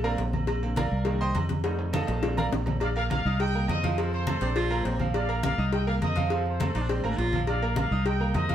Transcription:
Already playing: A#1
0.03 D3 A#3 C4 A#4 D5 F5 A#5, high conga, low agogo
0.18 A#1, cowbell, high conga, low timbale
0.33 high conga, low agogo
0.47 cowbell, high conga, low agogo
0.62 D3 A#3 C4, high conga, low agogo
0.76 A#4 D5 F5 A#5, cowbell, high conga, low agogo
0.91 C2
1.05 D#3 A#3 D4, cowbell, high conga, low agogo
1.21 C5 D#5 G5 C6, high conga
1.35 F2, cowbell, high conga, low timbale, low agogo
1.49 cowbell, high conga
1.64 G3 A3 D#4, cowbell, high conga, high timbale, low agogo
1.79 high conga, high timbale
1.93 A4 D#5 F5 A5, cowbell, high conga, high timbale, low agogo
2.07 A#1, cowbell, low timbale
2.22 A#3 C4 D4, cowbell, high bongo, high conga, low timbale, low agogo
2.37 A#4 D5 F5 A#5, low bongo, high conga, low agogo
2.52 A#1, cowbell, low bongo, high conga, low timbale
2.66 low bongo, high conga, low timbale, low agogo
2.80 D4 D5 F5 D6, cowbell, high conga, low agogo
2.96 A#3 A#4 D5 F5 A#5, high conga, low agogo
3.10 D5 F5, cowbell, high conga, low agogo
3.25 C2 D#4 D#5 D#6
3.39 D#5 G5, cowbell, high conga, low agogo
3.55 A#3 A#4 A#5, high conga
3.68 F2 C5 D#5, cowbell, high conga, low timbale, low agogo
3.83 F3 F4 F5, cowbell, high conga
3.98 F3 F4 A4 C5 F5, cowbell, high conga, low agogo
4.13 A4 C5, high conga
4.27 A3 A4 A5, cowbell, high conga, low agogo
4.41 A#1 C4 D4 D5 D6, cowbell
4.56 F4, cowbell, high conga, low agogo
4.70 A#3 A#4 A#5, high conga, low agogo
4.85 A#1 C4, cowbell, high conga, low timbale
4.99 F3 F4 F5, high conga, low agogo
5.14 D4 D5 F5 D6, cowbell, high conga, low agogo
5.29 A#3 A#4 A#5, high conga, low agogo
5.43 D5 F5, cowbell, high conga, low agogo
5.58 C2 D#4 D#5 D#6
5.73 D#5 G5, cowbell, high conga, low agogo
5.87 A#3 A#4 D5 F5 A#5, high conga
6.02 F2 C5 D#5, cowbell, high conga, low agogo
6.16 F3 F4 F5, cowbell, high conga
6.30 F3 F4 A4 C5 F5, cowbell, high conga, low agogo
6.46 A4 C5, high conga
6.60 A3 A4 A5, cowbell, high conga, low agogo
6.75 A#1 D4 D#4 D5 D6, cowbell
6.82 D4
6.89 C4, cowbell, high conga, low agogo
7.04 A1 A#3 A#4 A#5, high conga, low agogo
7.10 D4
7.17 A#1 F4, cowbell, high conga, low timbale
7.33 F3 F4 F5, high conga, low agogo
7.47 D4 D5 F5 D6, cowbell, high conga, low agogo
7.61 A#3 A#4 A#5, high conga, low agogo
7.76 D5 F5, cowbell, high conga, low agogo
7.91 C2 D#4 D#5 D#6
8.05 D#5 G5, cowbell, high conga, low agogo
8.20 A#3 A#4 A#5, high conga
8.34 F2 C5 D#5, cowbell, high conga, low timbale, low agogo
8.49 F3 F4 F5, cowbell, high conga

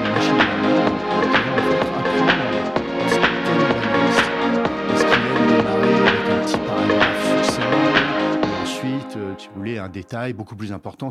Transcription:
Already playing: D#3 G#3 C4 D#4 C5 D#5
0.04 clap, closed hi-hat, shaker
0.16 G#1 G#3 C4 D#4 C5 F5, cross-stick, open hi-hat
0.28 G#3 C4 D#4 C5 G#5, closed hi-hat, shaker
0.40 G#3 C4 D#4 C5 F5, kick, clap, closed hi-hat, shaker
0.52 closed hi-hat, shaker
0.63 G#1, open hi-hat
0.75 G#3 C4 D#4 C5 F5, shaker
0.87 F3 G#3 C4 G#4 C5, kick, closed hi-hat, shaker
0.99 closed hi-hat, shaker
1.11 F1, open hi-hat
1.22 F3 G#3 C4 G#4 C5, cross-stick, closed hi-hat, shaker
1.34 kick, clap, closed hi-hat, shaker
1.46 closed hi-hat, shaker
1.58 F1, cross-stick, open hi-hat
1.70 F3 G#3 C4 G#4 C5, closed hi-hat, shaker
1.82 kick, closed hi-hat, shaker
1.93 closed hi-hat, shaker
2.05 F1 F3 G#3 C4 G#4 C5, cross-stick, open hi-hat
2.18 shaker
2.29 kick, clap, closed hi-hat, shaker
2.41 F3 G#3 C4 G#4 D#5, closed hi-hat, shaker
2.52 F1, open hi-hat
2.65 shaker
2.76 F3 A#3 C#4 A#4 C#5, kick, closed hi-hat, shaker
2.88 closed hi-hat, shaker
3.00 A#1, open hi-hat
3.12 F3 A#3 C#4 A#4 C#5, cross-stick, shaker
3.23 kick, clap, closed hi-hat, shaker
3.35 closed hi-hat, shaker
3.47 A#1, open hi-hat
3.59 F3 A#3 C#4 A#4 C#5, closed hi-hat, shaker
3.71 kick, closed hi-hat, shaker
3.82 clap, closed hi-hat, shaker
3.94 A#1 F3 A#3 C#4 A#4 C#5, cross-stick, open hi-hat
4.06 closed hi-hat, shaker
4.18 kick, clap, closed hi-hat, shaker
4.30 F3 A#3 C#4 A#4 D#5, closed hi-hat, shaker
4.41 A#1, open hi-hat
4.53 closed hi-hat, shaker
4.65 G3 A#3 D#4 A#4 D#5, kick, closed hi-hat, shaker
4.77 closed hi-hat, shaker
4.89 D#1, open hi-hat
5.00 G3 A#3 D#4 A#4 D#5, cross-stick, closed hi-hat, shaker
5.12 kick, clap, closed hi-hat, shaker
5.24 closed hi-hat, shaker
5.36 D#1, cross-stick, open hi-hat
5.48 G3 A#3 D#4 A#4 D#5, closed hi-hat, shaker
5.60 kick, closed hi-hat, shaker
5.71 closed hi-hat, shaker
5.83 D#1 G3 A#3 D#4 A#4 D#5, cross-stick, open hi-hat
5.95 closed hi-hat, shaker
6.07 kick, clap, closed hi-hat, shaker
6.19 G3 A#3 D#4 A#4 F5, closed hi-hat, shaker
6.30 D#1, open hi-hat
6.42 closed hi-hat, shaker
6.54 G#3 C4 D#4 C5 D#5, kick, closed hi-hat, shaker
6.66 closed hi-hat, shaker
6.78 G#1, open hi-hat
6.90 G#3 C4 D#4 C5 D#5, cross-stick, closed hi-hat, shaker
7.01 kick, clap, closed hi-hat, shaker
7.13 closed hi-hat, shaker
7.25 G#1, open hi-hat
7.37 G#3 C4 D#4 C5 D#5, open hi-hat, shaker
7.49 kick, closed hi-hat, shaker
7.60 clap, closed hi-hat, shaker
7.72 G#1 G#3 C4 D#4 C5 D#5, cross-stick, open hi-hat
7.84 closed hi-hat, shaker
7.96 kick, clap, closed hi-hat, shaker
8.08 G#3 C4 D#4 C5 F5, closed hi-hat, shaker
8.20 G#1, open hi-hat
8.31 closed hi-hat, shaker
8.43 F1 F3 G#3 C4 G#4 C5, kick, crash

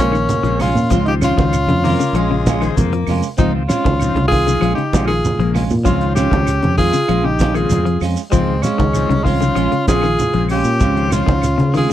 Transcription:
Already playing: A#1 C#3 G#3 C#4 F4
0.00 A#3 C4 C#4
0.12 D#3, claves, shekere
0.29 closed hi-hat, high conga, low conga, shekere
0.43 A#1 C#3 F3 G#3 C4, closed hi-hat
0.59 G#3 C#4 F4, snare, open hi-hat, high conga, claves, shekere
0.75 A#2, low conga, shekere
0.90 C#2 F3 G#3 C4 F4, kick, snare, closed hi-hat, high conga, low conga, shekere
1.05 D#3 F3 D#4 G4 C5, closed hi-hat
1.21 G#3 C4 C#4 F4, snare, closed hi-hat, claves, shekere
1.38 C#2 D#3, kick, high conga, shekere
1.53 closed hi-hat, high conga, claves, shekere
1.67 F2 C#3, closed hi-hat, high conga
1.84 D#3 G#3 A#3 C4 F4, open hi-hat, high conga, shekere
2.00 C#3, shekere
2.13 A#1 F3 G#3 F4, muted clean electric guitar stroke, closed hi-hat, high conga, claves
2.31 C#3
2.46 G#3 C#4 F4, kick, snare, closed hi-hat, high conga, shekere
2.60 C#3 D#3 G#3 C5, snare, closed hi-hat, claves, shekere
2.77 F2 A#3, kick, closed hi-hat, high conga, low conga, shekere
2.93 F3, closed hi-hat
3.07 F2 G#3 C#4 F4, open hi-hat, high conga, claves, shekere
3.23 shekere
3.38 C#2 D#3 F3 G#3 C4 D#4 F4, kick, closed hi-hat, high conga, low conga, shekere
3.55 C4 F4
3.68 G#3 C4 C#4 F4, snare, closed hi-hat, claves, shekere
3.85 C#2 D#3, kick, high conga, shekere
4.00 D#3 F3 C4, closed hi-hat, claves, shekere
4.15 C2 C#3, closed hi-hat, high conga
4.28 C4 F4 G#4, kick
4.32 D#3 F4, open hi-hat, shekere
4.46 C#3 D#3 F3 G#3, closed hi-hat, shekere
4.61 A#1 F3 G#3 C#4 F4, closed hi-hat, high conga, claves
4.74 C#3 D#4 G4, closed hi-hat
4.93 A#1 C#3 G#3 C4 C#4 F4, kick, snare, closed hi-hat, high conga, shekere
5.05 D#3 F4 G#4, claves
5.09 shekere
5.25 closed hi-hat, high conga, low conga, shekere
5.39 A#1 C#3 F3 G#3 A#3, closed hi-hat
5.54 G#3 C#4 F4, snare, open hi-hat, high conga, claves, shekere
5.70 A#2, low conga, shekere
5.84 C#2 F3 G#3 C4 C#4 F4, kick, closed hi-hat, high conga, low conga, shekere
6.00 D#3 F3 C5, closed hi-hat
6.15 G#3 C4 C#4 F4 G4, snare, closed hi-hat, claves, shekere
6.31 C#2 D#3, kick, high conga, shekere
6.47 snare, closed hi-hat, high conga, claves, shekere
6.62 F2 C#3, closed hi-hat, high conga
6.77 D#3 G#3 C4 F4 G#4, kick, open hi-hat, shekere
6.93 C#3, snare, shekere
7.08 A#1 F3 G#3 C#4 F4, closed hi-hat, high conga, claves
7.24 C#3 D#4 G4
7.39 G#3 C#4 F4, kick, snare, closed hi-hat, high conga, shekere
7.53 C#3 D#3 G#3 C4 C#4 G#4, muted clean electric guitar stroke, closed hi-hat, claves, shekere
7.57 F4
7.70 F2, closed hi-hat, high conga, low conga, shekere
7.85 F3, closed hi-hat
8.01 F2 G#3 C#4 F4, snare, open hi-hat, claves, shekere
8.16 shekere
8.30 C#2 D#3 F3 G#3 C4 F4, kick, closed hi-hat, high conga, low conga, shekere
8.62 G#3 C4 C#4 F4, snare, closed hi-hat, claves, shekere
8.78 C#2 D#3, kick, high conga, shekere
8.93 D#3 F3 C4, snare, closed hi-hat, claves, shekere
9.09 C2 C#3, closed hi-hat, high conga
9.23 D#3 G#3 C4 F4, kick, open hi-hat, shekere
9.28 C#4
9.41 C#3 D#3 F3 C4, snare, closed hi-hat, shekere
9.55 A#1 F3 G#3 C#4 F4, closed hi-hat, high conga, claves
9.72 C#3, closed hi-hat
9.87 A#1 C#3 G#3 C4 C#4 F4 G#4, kick, snare, closed hi-hat, high conga, shekere
10.01 D#3, snare, claves, shekere
10.19 closed hi-hat, high conga, low conga, shekere
10.33 A#1 C#3 F3 G#3 C4, closed hi-hat
10.49 G#3 C#4 F4 G4, open hi-hat, claves, shekere
10.64 A#2, shekere
10.80 C#2 G#3 C4 F4, muted clean electric guitar stroke, kick, snare, closed hi-hat, high conga, low conga, shekere
10.96 D#3 F3 C4 F4 C5, closed hi-hat
11.11 G#3 C4 C#4 F4, snare, closed hi-hat, claves, shekere
11.26 C#2 D#3, kick, high conga, shekere
11.42 snare, closed hi-hat, high conga, claves, shekere
11.58 C#3, closed hi-hat, high conga
11.74 D#3 G#3 C4 F4 G#4, open hi-hat, high conga, shekere

